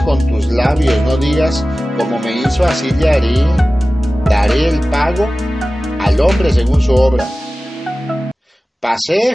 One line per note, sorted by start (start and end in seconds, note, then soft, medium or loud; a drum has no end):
0.00 0.62 C#2 loud
0.00 3.55 C#3 medium
0.00 3.55 G#3 medium
0.00 0.87 B3 loud
0.00 3.54 B3 medium
0.00 1.74 C#4 medium
0.00 3.55 C#4 medium
0.00 3.55 E4 medium
0.00 1.76 B4 medium
0.00 3.55 E5 medium
0.00 0.61 G#5 loud
0.20 closed hi-hat medium
0.42 1.78 E4 loud
0.42 closed hi-hat medium
0.64 1.74 C#2 loud
0.64 2.00 B4 medium
0.64 0.86 F#5 medium
0.64 kick loud
0.64 cross-stick medium
0.64 closed hi-hat soft
0.71 closed hi-hat soft
0.76 closed hi-hat medium
0.82 closed hi-hat medium
0.87 1.77 B3 medium
0.87 1.30 E5 medium
0.87 clap loud
0.87 closed hi-hat medium
1.10 2.46 C#4 medium
1.10 closed hi-hat medium
1.21 closed hi-hat medium
1.33 1.54 E5 medium
1.33 closed hi-hat medium
1.55 2.91 E5 medium
1.55 closed hi-hat medium
1.78 2.67 B3 medium
1.78 3.56 C#4 medium
1.78 3.56 C#5 medium
1.78 closed hi-hat medium
1.99 2.42 G#5 medium
1.99 closed hi-hat medium
2.23 3.58 E4 medium
2.23 closed hi-hat medium
2.44 2.67 C#2 loud
2.44 3.58 B4 medium
2.44 2.66 F#5 medium
2.44 kick loud
2.44 cross-stick medium
2.44 closed hi-hat soft
2.51 closed hi-hat soft
2.57 closed hi-hat medium
2.62 closed hi-hat medium
2.68 3.58 B3 loud
2.68 3.10 E5 medium
2.68 clap loud
2.68 closed hi-hat medium
2.91 3.34 C#2 loud
2.91 3.58 C#4 medium
2.91 kick medium
2.91 closed hi-hat medium
3.02 cross-stick medium
3.02 closed hi-hat medium
3.13 3.35 E5 loud
3.13 closed hi-hat medium
3.36 3.57 C#2 loud
3.36 3.58 E5 medium
3.36 closed hi-hat medium
3.58 4.23 B1 loud
3.58 7.16 A3 medium
3.58 4.47 A3 loud
3.58 7.16 B3 medium
3.58 7.16 D#4 loud
3.58 7.16 A4 medium
3.58 7.16 D#5 medium
3.58 4.22 F#5 loud
3.58 kick loud
3.58 closed hi-hat medium
3.81 closed hi-hat medium
4.03 5.39 D#4 medium
4.03 closed hi-hat medium
4.26 6.02 B1 loud
4.26 5.61 A4 medium
4.26 4.47 E5 medium
4.26 kick loud
4.26 cross-stick loud
4.26 closed hi-hat soft
4.32 closed hi-hat soft
4.37 closed hi-hat medium
4.43 closed hi-hat medium
4.48 5.38 A3 medium
4.48 4.91 D#5 medium
4.48 clap loud
4.48 closed hi-hat medium
4.71 6.06 B3 medium
4.71 closed hi-hat medium
4.82 closed hi-hat medium
4.93 5.15 D#5 medium
4.93 closed hi-hat medium
5.16 6.51 D#5 medium
5.16 closed hi-hat medium
5.39 6.28 A3 medium
5.39 closed hi-hat medium
5.61 6.04 F#5 medium
5.61 closed hi-hat medium
5.83 7.19 D#4 medium
5.83 closed hi-hat medium
6.06 6.50 B1 loud
6.06 7.20 A4 medium
6.06 6.70 D#5 medium
6.06 kick loud
6.06 closed hi-hat soft
6.06 open hi-hat medium
6.18 closed hi-hat medium
6.29 7.19 A3 medium
6.29 clap loud
6.29 closed hi-hat medium
6.51 6.73 B1 loud
6.51 7.19 B3 medium
6.51 kick medium
6.51 closed hi-hat medium
6.59 closed hi-hat medium
6.67 closed hi-hat medium
6.73 6.96 B1 loud
6.73 6.96 D#5 medium
6.73 kick loud
6.73 closed hi-hat medium
6.97 7.18 B1 loud
6.97 7.19 D#5 medium
6.97 closed hi-hat medium
7.19 8.31 C#3 medium
7.19 8.31 G#3 medium
7.19 8.31 B3 medium
7.19 8.31 C#4 medium
7.19 8.31 E4 medium
7.19 8.31 B4 medium
7.19 8.31 E5 medium
7.19 7.83 G#5 loud
7.19 downlifter medium
7.86 8.08 F#5 medium
8.09 8.31 E5 medium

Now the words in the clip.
con tus labios, no digas como me hizo así le haré, daré el pago al hombre según su obra. Pasé